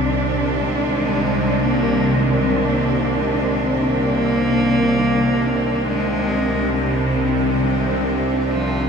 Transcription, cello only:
0.59 1.64 G#3 loud
1.63 2.16 A#3 loud
2.15 2.70 G#3 loud
2.68 3.22 A#3 loud
3.21 3.75 G#3 medium
3.73 5.87 A#3 loud
5.85 6.90 G#3 loud
6.89 7.69 G3 medium
8.48 8.89 F3 medium

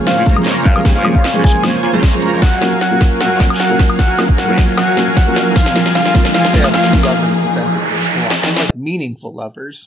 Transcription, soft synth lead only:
0.07 0.22 F5 loud
0.65 0.81 F5 loud
0.95 1.05 F5 medium
1.15 1.30 F5 medium
1.44 1.60 G#5 loud
2.42 2.62 F#5 loud
2.81 3.02 F#5 medium
3.21 3.41 F#5 medium
3.60 3.80 F#5 medium
3.99 4.19 F#5 loud
4.38 4.59 F#5 medium
4.77 4.98 F#5 loud
5.17 5.37 F#5 medium
5.56 5.76 F5 loud
5.95 6.15 F5 loud
6.34 6.55 F5 loud
6.74 6.94 F5 loud

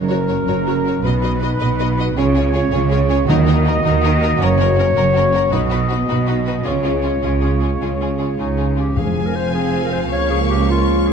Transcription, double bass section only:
0.00 0.41 F#1 medium
0.48 0.97 F#1 medium
1.03 1.53 B1 medium
1.61 2.10 B1 medium
2.17 2.66 C#2 medium
2.72 3.22 C#2 medium
3.29 3.78 D#2 medium
3.84 4.33 D#2 medium
4.40 4.89 F#1 medium
4.96 5.46 F#1 medium
5.53 6.02 B1 medium
6.09 6.59 B1 medium
6.65 7.16 C#2 medium
7.22 7.73 C#2 medium
7.81 8.32 C#2 soft
8.39 8.90 C#2 medium
8.98 10.07 F1 soft
10.11 11.12 C#2 medium

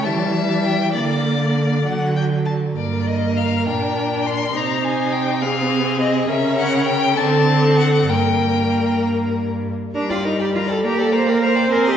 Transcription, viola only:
0.05 0.95 G3 soft
0.95 1.84 A#3 soft
1.85 2.54 F#3 soft
2.76 3.68 A#3 soft
3.67 4.55 D4 soft
4.55 5.44 D#4 soft
5.42 6.29 C4 soft
6.30 7.13 C#4 medium
7.18 8.11 C4 medium
8.10 9.75 A#3 soft
9.95 10.85 G3 soft
10.83 11.70 A#3 medium
11.71 11.97 C4 medium

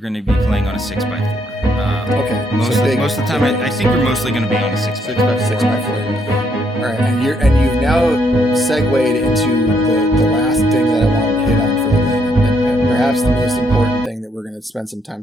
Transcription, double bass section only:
0.28 0.49 G#1 soft
3.83 4.04 G#1 medium
7.43 7.51 G#1 soft
7.88 7.96 G#1 soft
8.33 8.41 G#1 soft
8.78 8.86 G#1 soft
9.23 9.31 G#1 soft
9.68 9.76 G#1 soft
10.13 10.21 G#1 soft
10.57 10.65 G#1 soft
11.02 11.10 G#1 soft
11.46 11.54 G#1 soft
11.91 11.99 G#1 soft
12.36 12.44 G#1 soft
12.80 12.88 G#1 soft
13.25 13.33 G#1 soft
13.69 13.77 G#1 soft

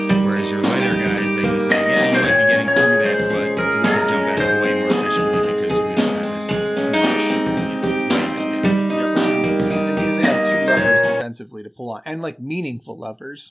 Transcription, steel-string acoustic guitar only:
0.00 1.44 A#3 medium
0.00 0.35 D#4 medium
0.00 0.63 G4 medium
0.09 2.23 G3 medium
0.36 0.90 D#4 medium
0.64 0.80 F4 medium
0.80 1.16 G4 soft
0.91 1.70 D#4 medium
1.17 1.97 G4 medium
1.44 2.80 A#3 medium
1.71 2.30 D#4 medium
1.98 2.31 G4 medium
2.23 4.37 A#2 medium
2.51 3.29 C#4 medium
2.77 3.56 G#4 medium
3.04 3.84 G#3 medium
3.30 4.09 C#4 soft
3.57 4.89 G#4 medium
3.84 5.16 G#3 medium
4.10 4.44 C#4 medium
4.37 6.50 G#2 medium
4.64 5.43 C4 medium
4.90 5.69 G#4 medium
5.16 5.96 G#3 soft
5.43 6.23 C4 medium
5.70 7.03 G#4 medium
5.97 6.49 G#3 medium
6.23 6.76 C4 soft
6.49 8.63 G#3 medium
6.76 6.93 C#4 medium
6.93 7.56 D#4 soft
7.03 7.82 G4 medium
7.30 8.09 C4 medium
7.57 8.37 D#4 medium
7.83 9.17 G4 medium
8.10 8.70 C4 medium
8.37 8.89 D#4 medium
8.65 10.77 G3 medium
8.90 9.69 D#4 soft
9.17 9.96 G4 medium
9.44 10.22 A#3 soft
9.71 10.50 D#4 soft
9.97 10.83 G4 medium
10.23 11.21 A#3 medium
10.51 10.84 D#4 soft
10.77 11.21 A#2 medium
11.04 11.21 C#4 soft

